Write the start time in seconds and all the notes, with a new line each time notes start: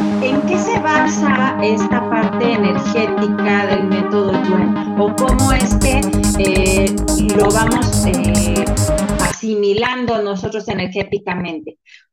Already playing: G#3 D#4 D#5 G#5, downlifter
0.00 G#3 D#4
0.11 G#3
0.21 G#3
0.32 G#3 D#4
0.43 G#3
0.53 G#3
0.64 G4
0.74 G#3
0.85 G#3
0.95 C4 D#4
1.06 G#3 D#4
1.17 G#3
1.27 G#3
1.38 G#3 C4
1.48 G#3
1.59 G#3
1.69 G#3
1.80 G#3 G4
1.91 G#3
2.01 G#3
2.12 D#4
2.22 G3 G#3
2.33 G#3
2.43 G3 C#4
2.54 G#3
2.64 G3 G#3
2.75 G#3 C#4
2.86 G#3
2.96 G#3
3.07 G4
3.17 G#3
3.28 G#3
3.38 G#3 G4
3.49 G#3
3.60 G#3
3.70 G#3 G#4
3.81 G#3
3.91 G#3
4.02 G4
4.12 G#3
4.23 G#3
4.33 C4 D#4
4.44 G#3 D#4
4.55 G#3
4.65 G#3
4.76 G#3 D#4
4.86 G#3
4.97 G#3
5.07 G#3 A3
5.18 G#3 D#4, closed hi-hat, riser
5.29 G#1 G#3, closed hi-hat
5.39 G#2 G#3, open hi-hat
5.50 G#1 C#4, closed hi-hat
5.60 G3 G#3, closed hi-hat
5.71 G#1 G#3, closed hi-hat
5.81 G#1 G3 G#3, open hi-hat
5.92 G#1 G#3, closed hi-hat
6.02 G3 G#3, closed hi-hat
6.13 G#1 G#3, closed hi-hat
6.24 G#1 G#3, open hi-hat
6.34 D#1 G#3, closed hi-hat
6.45 D#4, closed hi-hat
6.55 G#1 G#3, closed hi-hat
6.66 G#1 G#3, open hi-hat
6.76 G#1 G#3 D#4, closed hi-hat
6.87 G#3, closed hi-hat
6.98 G#1 G#3, closed hi-hat
7.08 G#1 G#3 D#4, open hi-hat
7.19 G#1 G#3, closed hi-hat
7.29 G#3, closed hi-hat
7.40 D#1 G4, closed hi-hat
7.50 D#1 G#3, open hi-hat
7.61 D#1 G#3, closed hi-hat
7.71 C4 D#4, closed hi-hat
7.82 G#1 G#3 D#4, closed hi-hat
7.93 G#1 G#3, open hi-hat
8.03 G#1 G#3, closed hi-hat
8.14 G#3 C4, closed hi-hat
8.24 G#1 G#3, closed hi-hat
8.35 G#1 G#3, open hi-hat
8.45 G#1 G#3, closed hi-hat
8.56 G#3 G4, closed hi-hat
8.67 G#1 G#3, closed hi-hat
8.77 G#2 G#3, open hi-hat
8.88 G#1 D#4, closed hi-hat
8.98 G3 G#3, closed hi-hat
9.09 G#1 G#3, closed hi-hat
9.19 G#1 G3 C#4, open hi-hat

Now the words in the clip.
¿En qué se basa esta parte energética del método Yuen? ¿O cómo es que eh, lo vamos eh, asimilando nosotros energéticamente?